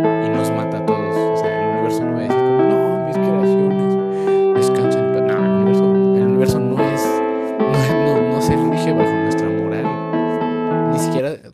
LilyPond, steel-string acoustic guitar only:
\new Staff \with { instrumentName = "Steel-string acoustic guitar" } { \time 4/4 \key a \minor \tempo 4 = 107 << { <c' e' a'>8 c'4 a'8 e'8 a'4. | g'8 e'4 g'8 g'8 g'4 g'8 | g'8 e'4 g'8 g'8 g'4. | <a c' e' a'>8 c'4 g'16 a'16 e'8 a'4 e'8 |
a'8 c'4 a'8 e'8 a'4 e'8 | } \\ { a,4. a4. a,8 b,8 | c4. g4. g,4 | c4. g4. c8 b,8 | a,4. a4. e4 |
a,4. a4. e4 | } >> }